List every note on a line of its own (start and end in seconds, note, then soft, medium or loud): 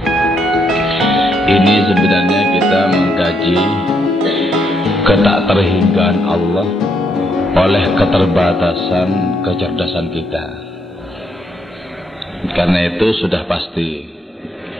0.00 1.00 G#3 medium
0.00 0.68 B3 soft
0.00 0.69 E4 soft
0.00 0.37 G#4 medium
0.06 0.22 E3 medium
0.06 0.22 B3 medium
0.06 0.22 E4 medium
0.06 0.21 G#4 medium
0.06 0.37 G#5 medium
0.22 0.54 B3 soft
0.22 0.53 E4 soft
0.22 0.52 G#4 soft
0.37 0.70 G#4 medium
0.37 0.70 F#5 medium
0.53 0.69 B3 soft
0.53 0.70 E4 soft
0.53 0.69 G#4 medium
0.69 1.01 E3 medium
0.69 1.08 B3 medium
0.69 1.01 B3 medium
0.69 1.08 E4 medium
0.69 1.01 E4 medium
0.69 1.66 G#4 medium
0.69 1.01 G#4 medium
0.69 1.00 E5 medium
1.00 1.17 F#2 medium
1.00 1.17 C#3 medium
1.00 1.17 G#3 medium
1.00 2.92 A#3 medium
1.00 1.16 A#3 medium
1.00 1.16 C#4 medium
1.00 1.14 G#4 medium
1.00 1.31 F#5 medium
1.16 1.50 G#3 soft
1.16 1.49 A#3 soft
1.16 1.48 C#4 soft
1.16 1.47 G#4 soft
1.32 1.65 C#4 medium
1.32 1.98 F#5 medium
1.48 1.62 G#3 soft
1.48 1.64 A#3 soft
1.48 1.64 C#4 soft
1.48 1.65 G#4 soft
1.64 1.96 G#3 medium
1.64 1.96 A#3 medium
1.64 1.96 C#4 medium
1.64 2.60 C#4 soft
1.64 2.60 F#4 medium
1.64 1.96 G#4 medium
1.64 2.28 G#4 medium
1.96 2.12 F#2 medium
1.96 2.13 C#3 medium
1.96 2.12 G#3 medium
1.96 2.12 A#3 medium
1.96 2.11 C#4 medium
1.96 2.10 G#4 medium
1.96 2.29 G#5 medium
2.11 2.45 G#3 soft
2.11 2.44 A#3 soft
2.11 2.43 C#4 soft
2.11 2.42 G#4 medium
2.29 2.61 G#4 medium
2.29 2.62 G#5 medium
2.44 2.59 G#3 soft
2.44 2.59 A#3 soft
2.44 2.60 C#4 soft
2.44 2.60 G#4 soft
2.60 2.91 G#3 medium
2.60 2.91 A#3 medium
2.60 2.99 C#4 medium
2.60 2.91 C#4 medium
2.60 2.99 F#4 medium
2.60 2.91 G#4 medium
2.60 3.00 G#4 medium
2.60 2.94 F#5 medium
2.90 3.08 C#3 medium
2.90 3.08 E3 medium
2.90 4.84 G#3 medium
2.90 3.07 C#4 medium
2.90 3.06 E4 medium
2.90 3.05 G#4 medium
2.90 4.17 E5 medium
3.06 3.41 C#4 soft
3.06 3.39 E4 soft
3.06 3.38 G#4 soft
3.25 3.55 C#4 medium
3.39 3.54 C#4 soft
3.39 3.55 E4 soft
3.39 3.55 G#4 soft
3.54 3.87 E3 medium
3.54 3.87 C#4 medium
3.54 4.51 C#4 soft
3.54 3.87 E4 medium
3.54 4.52 E4 soft
3.54 3.87 G#4 medium
3.54 4.20 G#4 medium
3.87 4.04 C#3 medium
3.87 4.04 E3 medium
3.87 4.04 C#4 medium
3.87 4.04 E4 medium
3.87 4.03 G#4 medium
4.04 4.37 C#4 soft
4.04 4.36 E4 medium
4.04 4.35 G#4 medium
4.21 4.53 G#4 medium
4.36 4.52 C#4 soft
4.36 4.53 E4 soft
4.36 4.52 G#4 medium
4.52 4.84 E3 medium
4.52 4.91 C#4 medium
4.52 4.84 C#4 medium
4.52 4.91 E4 soft
4.52 4.85 E4 medium
4.52 4.92 G#4 medium
4.52 4.85 G#4 medium
4.84 5.16 G#2 medium
4.84 5.17 D#3 medium
4.84 5.15 G#3 medium
4.84 5.15 B3 medium
4.84 5.17 D#4 medium
4.84 5.16 G#4 medium
5.16 5.32 G#3 medium
5.16 5.33 B3 medium
5.16 5.32 D#4 medium
5.16 5.31 G#4 medium
5.32 5.66 G#3 soft
5.32 5.65 B3 soft
5.32 5.64 D#4 medium
5.32 5.63 G#4 medium
5.65 5.80 G#3 soft
5.65 5.80 B3 soft
5.65 5.80 D#4 soft
5.65 5.81 G#4 medium
5.80 6.14 G#2 medium
5.80 6.14 D#3 medium
5.80 6.10 G#3 medium
5.80 6.12 B3 medium
5.80 6.12 D#4 medium
5.80 6.13 G#4 medium
6.11 6.29 G#3 medium
6.11 6.30 B3 medium
6.11 6.29 D#4 medium
6.11 6.28 G#4 medium
6.29 6.64 G#3 soft
6.29 6.63 B3 soft
6.29 6.62 D#4 medium
6.29 6.61 G#4 medium
6.62 6.80 G#3 soft
6.62 6.80 B3 soft
6.62 6.80 D#4 soft
6.62 6.80 G#4 soft
6.80 7.15 F#2 medium
6.80 7.15 C#3 medium
6.80 7.13 E3 medium
6.80 7.14 A#3 medium
6.80 7.14 C#4 medium
6.80 7.15 F#4 medium
7.14 7.32 E3 soft
7.14 7.32 A#3 medium
7.14 7.32 C#4 medium
7.14 7.31 F#4 medium
7.32 7.68 E3 soft
7.32 7.67 A#3 soft
7.32 7.66 C#4 soft
7.32 7.65 F#4 medium
7.66 7.84 E3 soft
7.66 7.85 A#3 soft
7.66 7.84 C#4 soft
7.66 7.85 F#4 soft
7.85 8.22 F#2 medium
7.85 8.22 C#3 medium
7.85 8.20 E3 medium
7.85 8.20 A#3 medium
7.85 8.21 C#4 medium
7.85 8.22 F#4 medium
8.21 8.40 E3 medium
8.21 8.39 A#3 medium
8.21 8.39 C#4 medium
8.21 8.38 F#4 medium
8.39 8.79 E3 soft
8.39 8.78 A#3 soft
8.39 8.77 C#4 soft
8.39 8.76 F#4 soft
8.77 8.96 E3 soft
8.77 8.98 A#3 soft
8.77 8.97 C#4 soft
8.77 8.97 F#4 soft
8.91 12.42 B2 medium
8.96 12.48 F#3 medium
9.01 12.53 C#4 medium
9.07 12.58 D#4 medium
9.07 12.62 F#4 medium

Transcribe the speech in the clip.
Ini sebenarnya kita mengkaji ketak terhinggaan Allah oleh keterbatasan kecerdasan kita. Karena itu sudah pasti